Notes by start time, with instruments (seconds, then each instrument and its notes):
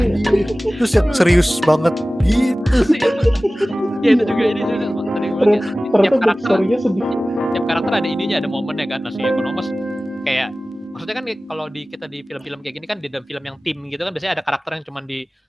Already playing: fingered electric bass F1, tine electric piano G#3 C4 D#4 F4, upright piano C5
0.25 fingered electric bass A1, tine electric piano B3 C#4 E4, cross-stick, closed hi-hat
0.29 tine electric piano F#4
0.48 closed hi-hat
0.60 closed hi-hat
0.93 tine electric piano A#3 C4 D#4, upright piano D#5, kick, closed hi-hat
0.97 tine electric piano F4
1.29 upright piano D#5, kick, closed hi-hat
1.47 tine electric piano A#3 C4 D#4 F4
1.62 cross-stick, closed hi-hat
1.85 tine electric piano A#3 C4 D#4 F4
1.97 closed hi-hat
2.20 kick
2.31 tine electric piano G#3 A#3 C#4 F4, closed hi-hat
2.66 kick, closed hi-hat
3.00 upright piano C#5, cross-stick, closed hi-hat
3.23 kick, closed hi-hat
3.35 closed hi-hat
3.69 tine electric piano G#3 C4 D#4 G4
4.26 tine electric piano G#3 C4 D#4 G4
4.60 tine electric piano G#3 C4 D#4 F4
5.07 tine electric piano G#3 C4 D#4 F4
5.75 tine electric piano B3 C#4 E4 F#4
6.43 tine electric piano A#3 C4 D#4 F4
7.01 tine electric piano A#3 C4 D#4 F4
7.37 tine electric piano A#3 C4 D#4 F4
7.82 tine electric piano G#3 C4 D#4 E4
7.93 tine electric piano F4
9.15 tine electric piano G#3
9.20 tine electric piano C4, upright piano C5
9.25 tine electric piano D#4
9.30 tine electric piano F4